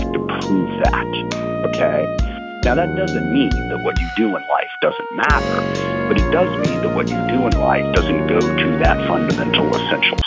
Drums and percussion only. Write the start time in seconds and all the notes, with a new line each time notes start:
0.41 closed hi-hat
0.85 kick, closed hi-hat
1.31 finger snap, closed hi-hat
1.74 closed hi-hat
2.19 kick, closed hi-hat
2.63 kick, closed hi-hat
3.08 closed hi-hat
3.51 kick, closed hi-hat
3.96 kick, crash
5.30 kick, crash
5.75 closed hi-hat
6.18 kick, closed hi-hat
6.64 snare, closed hi-hat
7.07 closed hi-hat
7.51 kick, closed hi-hat
7.96 kick, closed hi-hat
8.41 closed hi-hat
8.85 kick, closed hi-hat
9.30 snare, closed hi-hat
9.73 closed hi-hat
10.18 closed hi-hat